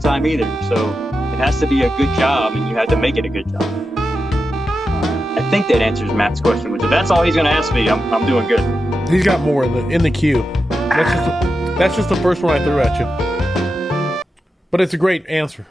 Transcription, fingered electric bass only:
X:1
M:4/4
L:1/16
Q:"Swing 16ths" 1/4=84
K:C
V:1 name="Fingered electric bass" clef=bass
C,,3 G,,2 z C,,2 C,,2 z E,,2 z C, z | C,,3 G,,2 z C,,2 C,,2 z E,,2 z C, z | G,,,3 D,,2 z G,,,2 G,,,2 z B,,,2 z G,, z | G,,,3 D,,2 z G,,,2 G,,,2 z B,,,2 z C,, z |
D,,3 A,,,2 z D,,2 D,,2 z ^F,,2 z D, z |]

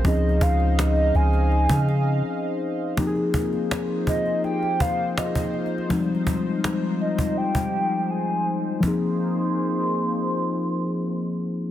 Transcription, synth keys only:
X:1
M:4/4
L:1/8
Q:1/4=82
K:Ab
V:1 name="Synth keys"
[F,CDEA]8 | [F,B,CEGA]8 | [F,G,A,CE_G]8 | [F,B,CEA]8 |]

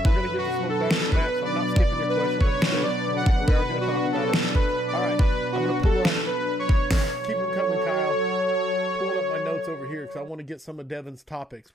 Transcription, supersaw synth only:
X:1
M:4/4
L:1/16
Q:"Swing 16ths" 1/4=140
K:F#m
V:1 name="Supersaw synth"
B2 z F2 z A3 z B2 z d2 z | d2 z B2 z c3 z d2 z f2 z | B2 z F2 z A3 z B2 z d2 z | B2 z F2 z A3 z B2 z c2 z |
c16- | c16 |]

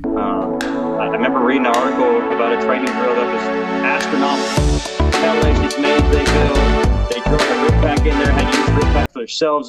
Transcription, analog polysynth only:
X:1
M:4/4
L:1/16
Q:1/4=106
K:D
V:1 name="Analog polysynth"
[B,CEA]16 | [A,CFA]16 | z4 [A,DFA]4 z [A,DFA]4 z [A,DFA]2 | z4 [B,DGA]4 z [B,DGA]4 z [B,DGB]2 |]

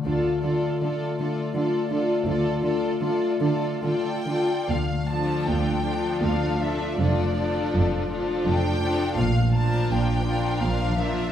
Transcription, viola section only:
X:1
M:3/4
L:1/8
Q:1/4=80
K:Dm
V:1 name="Viola section"
F F F F F F | F F F F F F | z [F,D]2 [F,D]2 [F,D] | [F,D] [F,D]2 [F,D]2 [F,D] |
z [F,D]2 [F,D]2 [F,D] |]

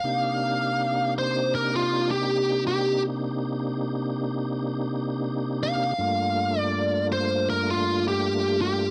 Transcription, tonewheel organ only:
X:1
M:4/4
L:1/8
Q:"Swing 16ths" 1/4=81
K:Cdor
V:1 name="Tonewheel organ"
[C,B,DEG]8- | [C,B,DEG]8 | [G,,A,B,DF]8 |]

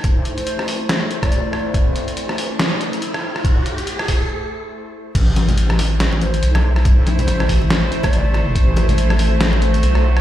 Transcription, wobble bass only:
X:1
M:4/4
L:1/8
Q:"Swing 16ths" 1/4=141
K:Ador
V:1 name="Wobble bass" clef=bass
B,,,2 A,,,3 z A,,,2 | A,,,6 B,,,2- | B,,,2 G,,,2 z4 | A,,,6 B,,,2- |
B,,,2 A,,,3 z A,,,2 | A,,,6 B,,,2 |]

